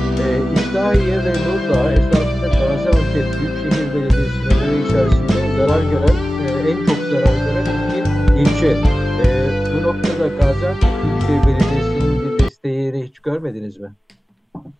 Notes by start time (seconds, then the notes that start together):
Already playing: C2 C3 G3 B3 E4 G4
0.17 ride
0.56 B4, snare, ride
0.94 B1 E4, kick, ride
0.99 G3 C5
1.34 G3 E4, ride
1.73 C2 E4, ride
1.77 G3
1.96 kick
2.12 B1, snare, ride
2.17 D5
2.51 A1 G3 C4 E4, kick, ride
2.56 A2
2.92 A1 C5, kick, ride
3.33 ride
3.71 snare, ride
4.10 B1 B4, kick, ride
4.49 A2 G3 C4 E4 A4, kick, ride
4.89 A1, ride
5.11 G4, kick
5.28 G1 A4, snare, ride
5.67 F1 D4 G4 A4, ride
5.72 F3
6.07 G4, kick, ride
6.48 ride
6.87 B4, snare, ride
7.25 A1 D4 G4 A4 C5, kick, ride
7.65 F3 D4 G4 A4, ride
7.88 snare
8.05 G1 B4, ride
8.28 kick
8.45 A1 D5, snare, ride
8.83 G1 F4 A4, kick, ride
8.87 G3 C5
9.24 G1 B4, kick, ride
9.65 ride
10.03 snare, ride
10.42 G1 G4, kick, ride
10.81 G3 B3 F4 A4, kick, ride
11.03 A1
11.20 G1 B3 F4 A4, ride
11.43 F1, kick
11.60 A1 A4, snare, ride
12.00 B1, ride
12.39 C2 E3 G3 B3 C4 G4, kick, ride
12.43 E4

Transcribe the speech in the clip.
Ee, İslahiye ve Nurdağ esasında Gaziantep Büyükşehir Belediyesi sınırları içerisinde zarar gören, e, en çok zarar gören iki ilçe. E, bu noktada Gaziantep Büyükşehir Belediyesi'nin bir desteğini hiç görmediniz mi?